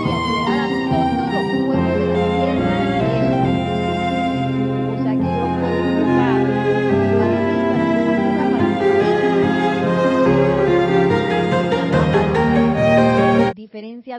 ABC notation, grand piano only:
X:1
M:4/4
L:1/8
Q:1/4=143
K:Fm
V:1 name="Grand piano"
=E,, B, G C E,, B, G C | F,, A, A C B,,, [DG] C,, [CG] | F,, A, F C C, A, F C | F,, F A, C C, F A, C |
G,, B G, C =E, B G, C | A,, A F, C A,, A F, C | D,, A F, D A,, A F, D | E,, G G, B, B,, G G, B, |]